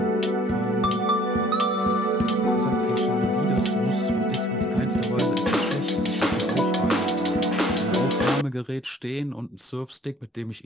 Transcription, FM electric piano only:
0.00 2.42 G3 medium
0.00 2.43 B3 medium
0.00 2.44 F#4 medium
0.00 2.45 A4 medium
2.43 5.17 G3 medium
2.43 5.17 B3 medium
2.43 5.18 F#4 medium
2.48 5.19 A4 medium
5.18 6.20 F#3 medium
5.18 6.20 D4 medium
5.18 6.21 E4 medium
5.22 6.22 B4 medium
6.55 7.57 F#3 medium
6.55 7.58 D4 medium
6.55 7.58 E4 medium
6.59 7.59 B4 loud
7.92 8.41 F#3 medium
7.92 8.41 D4 medium
7.92 8.41 E4 medium
7.96 8.41 B4 medium

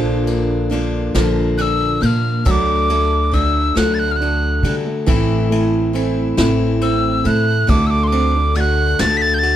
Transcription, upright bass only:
0.00 1.11 A#1 medium
1.15 1.98 A#1 medium
2.02 2.43 A#2 medium
2.46 3.73 D2 medium
3.76 4.60 D2 medium
4.63 5.05 D3 medium
5.08 6.34 A1 medium
6.37 7.21 A1 medium
7.25 7.67 A2 medium
7.68 8.95 D2 medium
9.00 9.55 D2 medium

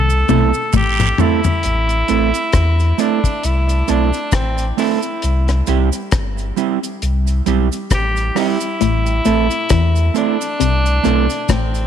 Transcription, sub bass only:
0.00 0.24 C2 loud
0.29 0.52 B1 medium
0.74 1.13 A1 loud
1.65 2.03 A1 loud
2.10 2.32 A1 medium
2.54 2.93 E2 loud
3.44 3.83 C2 medium
3.89 4.11 B1 medium
4.33 4.72 A1 medium
5.24 5.62 C2 loud
5.68 5.90 C2 loud
6.13 6.52 G1 medium
7.02 7.41 C2 medium
7.47 7.69 B1 medium
7.91 8.30 A1 medium
8.81 9.20 A1 loud
9.26 9.49 A1 medium
9.71 10.10 E2 loud
10.61 10.99 C2 medium
11.05 11.28 B1 medium
11.50 11.86 A1 medium

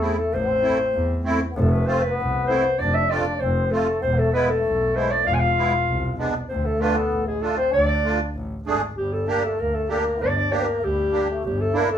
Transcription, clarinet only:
0.03 0.20 G#4 medium
0.18 0.35 A4 medium
0.34 1.26 C5 medium
1.57 1.71 A4 medium
1.70 1.88 B4 medium
1.86 2.03 C5 medium
2.02 2.46 B4 medium
2.47 2.80 C5 medium
2.79 2.96 D5 medium
2.94 3.12 E5 medium
3.10 3.41 D5 medium
3.40 3.73 C5 medium
3.71 4.01 A4 medium
4.02 4.20 C5 medium
4.18 4.33 A4 medium
4.34 4.51 B4 medium
4.50 4.97 A4 medium
4.96 5.12 C5 medium
5.11 5.26 D5 medium
5.27 5.36 F5 medium
5.34 5.41 G#5 medium
5.39 6.19 F5 medium
6.49 6.67 C5 medium
6.65 6.83 A4 medium
6.81 6.94 B4 medium
6.95 7.24 A4 medium
7.27 7.43 G#4 medium
7.42 7.57 A4 medium
7.58 7.72 C5 medium
7.73 8.31 D5 medium
8.97 9.14 G4 medium
9.13 9.30 A4 medium
9.28 9.45 A#4 medium
9.44 9.61 A4 medium
9.60 9.76 A#4 medium
9.75 9.89 A4 medium
9.90 10.24 A#4 medium
10.22 10.37 D5 medium
10.38 10.54 D5 medium
10.53 10.86 A#4 medium
10.84 11.44 G4 medium
11.45 11.63 G4 medium
11.61 11.79 A4 medium
11.78 11.90 A#4 medium
11.91 11.97 A4 medium

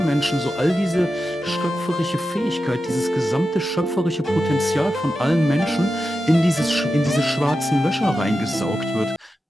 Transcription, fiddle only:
0.00 0.71 F5 medium
0.69 0.89 E5 medium
0.89 0.95 E5 medium
0.94 1.43 D5 medium
1.42 1.89 C5 medium
1.89 2.39 C5 medium
2.37 2.87 A#4 medium
2.86 3.91 A4 medium
4.24 4.96 A4 loud
4.94 5.17 C5 medium
5.15 5.60 D5 medium
5.59 6.35 F5 loud
5.59 5.63 G5 medium
6.34 6.58 E5 medium
6.57 7.05 D5 medium
7.07 7.44 E5 loud
7.47 7.54 A5 medium
7.53 8.05 G5 medium
8.03 8.54 F5 medium
8.53 9.16 E5 medium

